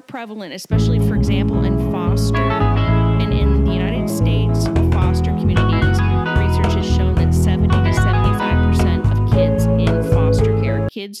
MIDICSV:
0, 0, Header, 1, 7, 480
1, 0, Start_track
1, 0, Tempo, 536193
1, 653, Time_signature, 4, 2, 24, 8
1, 9746, End_track
2, 0, Start_track
2, 0, Title_t, "Soft synth lead"
2, 0, Program_c, 0, 80
2, 8363, Note_on_c, 0, 73, 110
2, 8796, Note_off_c, 0, 73, 0
2, 8842, Note_on_c, 0, 71, 97
2, 9312, Note_on_c, 0, 69, 92
2, 9325, Note_off_c, 0, 71, 0
2, 9551, Note_on_c, 0, 73, 94
2, 9564, Note_off_c, 0, 69, 0
2, 9746, Note_off_c, 0, 73, 0
2, 9746, End_track
3, 0, Start_track
3, 0, Title_t, "Clean electric guitar"
3, 0, Program_c, 1, 27
3, 2100, Note_on_c, 1, 73, 68
3, 2106, Note_on_c, 1, 64, 56
3, 2234, Note_off_c, 1, 73, 0
3, 2237, Note_off_c, 1, 64, 0
3, 2240, Note_on_c, 1, 69, 75
3, 2245, Note_on_c, 1, 61, 58
3, 2327, Note_off_c, 1, 69, 0
3, 2331, Note_on_c, 1, 68, 68
3, 2332, Note_off_c, 1, 61, 0
3, 2338, Note_on_c, 1, 59, 63
3, 2469, Note_off_c, 1, 68, 0
3, 2473, Note_off_c, 1, 59, 0
3, 2473, Note_on_c, 1, 56, 61
3, 2478, Note_on_c, 1, 64, 50
3, 3160, Note_off_c, 1, 64, 0
3, 3161, Note_off_c, 1, 56, 0
3, 4977, Note_on_c, 1, 66, 67
3, 5113, Note_off_c, 1, 66, 0
3, 5124, Note_on_c, 1, 56, 55
3, 5126, Note_on_c, 1, 64, 55
3, 5204, Note_off_c, 1, 64, 0
3, 5207, Note_on_c, 1, 66, 71
3, 5214, Note_off_c, 1, 56, 0
3, 5348, Note_off_c, 1, 66, 0
3, 5359, Note_on_c, 1, 68, 68
3, 5365, Note_on_c, 1, 59, 60
3, 5587, Note_off_c, 1, 68, 0
3, 5590, Note_off_c, 1, 59, 0
3, 5601, Note_on_c, 1, 71, 63
3, 5607, Note_on_c, 1, 63, 54
3, 6284, Note_off_c, 1, 71, 0
3, 6287, Note_off_c, 1, 63, 0
3, 6893, Note_on_c, 1, 66, 66
3, 7029, Note_on_c, 1, 64, 62
3, 7030, Note_off_c, 1, 66, 0
3, 7034, Note_on_c, 1, 56, 55
3, 7125, Note_off_c, 1, 64, 0
3, 7128, Note_off_c, 1, 56, 0
3, 7136, Note_on_c, 1, 66, 73
3, 7272, Note_off_c, 1, 66, 0
3, 7281, Note_on_c, 1, 68, 69
3, 7290, Note_on_c, 1, 59, 60
3, 7508, Note_off_c, 1, 68, 0
3, 7513, Note_off_c, 1, 59, 0
3, 7517, Note_on_c, 1, 71, 65
3, 7522, Note_on_c, 1, 63, 52
3, 8202, Note_off_c, 1, 71, 0
3, 8204, Note_off_c, 1, 63, 0
3, 9746, End_track
4, 0, Start_track
4, 0, Title_t, "Tonewheel organ"
4, 0, Program_c, 2, 16
4, 628, Note_on_c, 2, 52, 61
4, 641, Note_on_c, 2, 56, 56
4, 655, Note_on_c, 2, 61, 56
4, 672, Note_on_c, 2, 68, 69
4, 3493, Note_off_c, 2, 56, 0
4, 3500, Note_off_c, 2, 61, 0
4, 3508, Note_off_c, 2, 68, 0
4, 3528, Note_on_c, 2, 75, 53
4, 3534, Note_on_c, 2, 66, 44
4, 3666, Note_on_c, 2, 73, 59
4, 3668, Note_off_c, 2, 75, 0
4, 3670, Note_on_c, 2, 64, 51
4, 3671, Note_off_c, 2, 66, 0
4, 3763, Note_off_c, 2, 73, 0
4, 3764, Note_on_c, 2, 71, 60
4, 3765, Note_off_c, 2, 64, 0
4, 3770, Note_on_c, 2, 63, 53
4, 3906, Note_off_c, 2, 71, 0
4, 3906, Note_on_c, 2, 69, 62
4, 3909, Note_off_c, 2, 63, 0
4, 3912, Note_on_c, 2, 61, 52
4, 4002, Note_on_c, 2, 68, 51
4, 4003, Note_off_c, 2, 69, 0
4, 4006, Note_off_c, 2, 61, 0
4, 4007, Note_on_c, 2, 59, 51
4, 4142, Note_on_c, 2, 64, 48
4, 4145, Note_off_c, 2, 68, 0
4, 4147, Note_off_c, 2, 59, 0
4, 4147, Note_on_c, 2, 56, 42
4, 4206, Note_off_c, 2, 52, 0
4, 4218, Note_on_c, 2, 52, 64
4, 4222, Note_off_c, 2, 56, 0
4, 4233, Note_on_c, 2, 56, 63
4, 4250, Note_on_c, 2, 59, 59
4, 4263, Note_on_c, 2, 66, 68
4, 4378, Note_off_c, 2, 64, 0
4, 8041, Note_off_c, 2, 52, 0
4, 8048, Note_off_c, 2, 56, 0
4, 8057, Note_off_c, 2, 59, 0
4, 8063, Note_off_c, 2, 66, 0
4, 8311, Note_on_c, 2, 52, 55
4, 8326, Note_on_c, 2, 57, 55
4, 8341, Note_on_c, 2, 61, 53
4, 8356, Note_on_c, 2, 68, 61
4, 9746, Note_off_c, 2, 52, 0
4, 9746, Note_off_c, 2, 57, 0
4, 9746, Note_off_c, 2, 61, 0
4, 9746, Note_off_c, 2, 68, 0
4, 9746, End_track
5, 0, Start_track
5, 0, Title_t, "Clean electric guitar"
5, 0, Program_c, 3, 27
5, 653, Note_on_c, 3, 45, 67
5, 656, Note_on_c, 3, 64, 52
5, 898, Note_on_c, 3, 56, 52
5, 1129, Note_on_c, 3, 61, 50
5, 1367, Note_off_c, 3, 64, 0
5, 1371, Note_on_c, 3, 64, 57
5, 1609, Note_off_c, 3, 56, 0
5, 1613, Note_on_c, 3, 56, 53
5, 1840, Note_off_c, 3, 61, 0
5, 1851, Note_on_c, 3, 61, 50
5, 2090, Note_off_c, 3, 64, 0
5, 2093, Note_on_c, 3, 64, 60
5, 2332, Note_off_c, 3, 61, 0
5, 2337, Note_on_c, 3, 59, 47
5, 2482, Note_off_c, 3, 59, 0
5, 2482, Note_on_c, 3, 61, 45
5, 2567, Note_off_c, 3, 45, 0
5, 2578, Note_on_c, 3, 45, 65
5, 2580, Note_off_c, 3, 64, 0
5, 2584, Note_on_c, 3, 64, 55
5, 2817, Note_off_c, 3, 56, 0
5, 2820, Note_on_c, 3, 56, 53
5, 3045, Note_off_c, 3, 61, 0
5, 3056, Note_on_c, 3, 61, 49
5, 3290, Note_off_c, 3, 64, 0
5, 3294, Note_on_c, 3, 64, 62
5, 3531, Note_off_c, 3, 56, 0
5, 3535, Note_on_c, 3, 56, 60
5, 3765, Note_off_c, 3, 61, 0
5, 3776, Note_on_c, 3, 61, 50
5, 4015, Note_off_c, 3, 64, 0
5, 4018, Note_on_c, 3, 64, 61
5, 4259, Note_on_c, 3, 52, 64
5, 4313, Note_off_c, 3, 61, 0
5, 4314, Note_off_c, 3, 45, 0
5, 4499, Note_off_c, 3, 52, 0
5, 4502, Note_on_c, 3, 52, 71
5, 4503, Note_off_c, 3, 64, 0
5, 4507, Note_on_c, 3, 66, 58
5, 4534, Note_off_c, 3, 56, 0
5, 4737, Note_on_c, 3, 56, 54
5, 4975, Note_on_c, 3, 59, 48
5, 5205, Note_off_c, 3, 66, 0
5, 5215, Note_on_c, 3, 66, 68
5, 5458, Note_off_c, 3, 56, 0
5, 5462, Note_on_c, 3, 56, 54
5, 5693, Note_off_c, 3, 59, 0
5, 5703, Note_on_c, 3, 59, 52
5, 5935, Note_off_c, 3, 66, 0
5, 5943, Note_on_c, 3, 64, 58
5, 6090, Note_off_c, 3, 64, 0
5, 6090, Note_on_c, 3, 66, 47
5, 6173, Note_off_c, 3, 59, 0
5, 6184, Note_on_c, 3, 59, 50
5, 6413, Note_off_c, 3, 52, 0
5, 6413, Note_off_c, 3, 66, 0
5, 6417, Note_on_c, 3, 52, 71
5, 6424, Note_on_c, 3, 66, 57
5, 6662, Note_off_c, 3, 56, 0
5, 6665, Note_on_c, 3, 56, 56
5, 6889, Note_off_c, 3, 59, 0
5, 6900, Note_on_c, 3, 59, 55
5, 7127, Note_off_c, 3, 66, 0
5, 7138, Note_on_c, 3, 66, 66
5, 7375, Note_off_c, 3, 56, 0
5, 7378, Note_on_c, 3, 56, 61
5, 7610, Note_off_c, 3, 59, 0
5, 7621, Note_on_c, 3, 59, 57
5, 7856, Note_off_c, 3, 66, 0
5, 7865, Note_on_c, 3, 66, 63
5, 8093, Note_off_c, 3, 59, 0
5, 8104, Note_on_c, 3, 59, 51
5, 8340, Note_off_c, 3, 56, 0
5, 8344, Note_on_c, 3, 57, 77
5, 8350, Note_on_c, 3, 68, 60
5, 8397, Note_off_c, 3, 59, 0
5, 8398, Note_off_c, 3, 66, 0
5, 8585, Note_on_c, 3, 61, 56
5, 8825, Note_on_c, 3, 64, 53
5, 9050, Note_off_c, 3, 61, 0
5, 9061, Note_on_c, 3, 61, 55
5, 9294, Note_off_c, 3, 68, 0
5, 9298, Note_on_c, 3, 68, 58
5, 9537, Note_off_c, 3, 64, 0
5, 9541, Note_on_c, 3, 64, 53
5, 9550, Note_off_c, 3, 52, 0
5, 9746, Note_off_c, 3, 57, 0
5, 9746, Note_off_c, 3, 61, 0
5, 9746, Note_off_c, 3, 64, 0
5, 9746, Note_off_c, 3, 68, 0
5, 9746, End_track
6, 0, Start_track
6, 0, Title_t, "Fingered electric bass"
6, 0, Program_c, 4, 33
6, 650, Note_on_c, 4, 33, 92
6, 958, Note_off_c, 4, 33, 0
6, 1037, Note_on_c, 4, 35, 65
6, 1114, Note_off_c, 4, 35, 0
6, 1136, Note_on_c, 4, 33, 77
6, 1327, Note_off_c, 4, 33, 0
6, 1376, Note_on_c, 4, 35, 66
6, 1682, Note_off_c, 4, 35, 0
6, 1854, Note_on_c, 4, 33, 84
6, 2238, Note_off_c, 4, 33, 0
6, 2335, Note_on_c, 4, 32, 68
6, 2527, Note_off_c, 4, 32, 0
6, 2574, Note_on_c, 4, 33, 83
6, 2881, Note_off_c, 4, 33, 0
6, 2957, Note_on_c, 4, 35, 71
6, 3034, Note_off_c, 4, 35, 0
6, 3049, Note_on_c, 4, 37, 82
6, 3287, Note_off_c, 4, 37, 0
6, 3287, Note_on_c, 4, 33, 72
6, 3597, Note_off_c, 4, 33, 0
6, 3764, Note_on_c, 4, 33, 84
6, 4152, Note_off_c, 4, 33, 0
6, 4251, Note_on_c, 4, 28, 76
6, 4752, Note_off_c, 4, 28, 0
6, 4873, Note_on_c, 4, 30, 69
6, 4952, Note_off_c, 4, 30, 0
6, 4975, Note_on_c, 4, 32, 72
6, 5167, Note_off_c, 4, 32, 0
6, 5215, Note_on_c, 4, 30, 86
6, 5522, Note_off_c, 4, 30, 0
6, 5693, Note_on_c, 4, 28, 85
6, 6078, Note_off_c, 4, 28, 0
6, 6172, Note_on_c, 4, 27, 83
6, 6365, Note_off_c, 4, 27, 0
6, 6420, Note_on_c, 4, 28, 95
6, 6725, Note_off_c, 4, 28, 0
6, 6803, Note_on_c, 4, 28, 80
6, 6878, Note_off_c, 4, 28, 0
6, 6895, Note_on_c, 4, 30, 79
6, 7087, Note_off_c, 4, 30, 0
6, 7138, Note_on_c, 4, 32, 91
6, 7444, Note_off_c, 4, 32, 0
6, 7616, Note_on_c, 4, 28, 93
6, 8000, Note_off_c, 4, 28, 0
6, 8095, Note_on_c, 4, 32, 69
6, 8287, Note_off_c, 4, 32, 0
6, 8338, Note_on_c, 4, 33, 89
6, 8528, Note_off_c, 4, 33, 0
6, 8574, Note_on_c, 4, 33, 73
6, 8958, Note_off_c, 4, 33, 0
6, 9058, Note_on_c, 4, 32, 80
6, 9746, Note_off_c, 4, 32, 0
6, 9746, End_track
7, 0, Start_track
7, 0, Title_t, "Cajon"
7, 4169, Note_on_c, 9, 38, 57
7, 4258, Note_off_c, 9, 38, 0
7, 4261, Note_on_c, 9, 38, 84
7, 4351, Note_off_c, 9, 38, 0
7, 4404, Note_on_c, 9, 38, 79
7, 4492, Note_on_c, 9, 36, 91
7, 4494, Note_off_c, 9, 38, 0
7, 4581, Note_off_c, 9, 36, 0
7, 4640, Note_on_c, 9, 38, 20
7, 4726, Note_off_c, 9, 38, 0
7, 4726, Note_on_c, 9, 38, 43
7, 4815, Note_off_c, 9, 38, 0
7, 4986, Note_on_c, 9, 38, 97
7, 5075, Note_off_c, 9, 38, 0
7, 5213, Note_on_c, 9, 36, 85
7, 5302, Note_off_c, 9, 36, 0
7, 5458, Note_on_c, 9, 38, 50
7, 5548, Note_off_c, 9, 38, 0
7, 5691, Note_on_c, 9, 36, 78
7, 5780, Note_off_c, 9, 36, 0
7, 5943, Note_on_c, 9, 38, 97
7, 6033, Note_off_c, 9, 38, 0
7, 6181, Note_on_c, 9, 38, 34
7, 6190, Note_off_c, 9, 38, 0
7, 6190, Note_on_c, 9, 38, 28
7, 6280, Note_off_c, 9, 38, 0
7, 6417, Note_on_c, 9, 36, 91
7, 6506, Note_off_c, 9, 36, 0
7, 6567, Note_on_c, 9, 38, 21
7, 6656, Note_off_c, 9, 38, 0
7, 6658, Note_on_c, 9, 38, 41
7, 6747, Note_off_c, 9, 38, 0
7, 6915, Note_on_c, 9, 38, 94
7, 7004, Note_off_c, 9, 38, 0
7, 7138, Note_on_c, 9, 36, 72
7, 7228, Note_off_c, 9, 36, 0
7, 7376, Note_on_c, 9, 36, 73
7, 7389, Note_on_c, 9, 38, 47
7, 7465, Note_off_c, 9, 36, 0
7, 7479, Note_off_c, 9, 38, 0
7, 7623, Note_on_c, 9, 38, 33
7, 7712, Note_off_c, 9, 38, 0
7, 7872, Note_on_c, 9, 38, 101
7, 7961, Note_off_c, 9, 38, 0
7, 8096, Note_on_c, 9, 36, 73
7, 8185, Note_off_c, 9, 36, 0
7, 8339, Note_on_c, 9, 36, 84
7, 8428, Note_off_c, 9, 36, 0
7, 8577, Note_on_c, 9, 38, 45
7, 8667, Note_off_c, 9, 38, 0
7, 8836, Note_on_c, 9, 38, 99
7, 8925, Note_off_c, 9, 38, 0
7, 9058, Note_on_c, 9, 36, 84
7, 9148, Note_off_c, 9, 36, 0
7, 9295, Note_on_c, 9, 36, 69
7, 9306, Note_on_c, 9, 38, 52
7, 9384, Note_off_c, 9, 36, 0
7, 9396, Note_off_c, 9, 38, 0
7, 9541, Note_on_c, 9, 38, 35
7, 9630, Note_off_c, 9, 38, 0
7, 9746, End_track
0, 0, End_of_file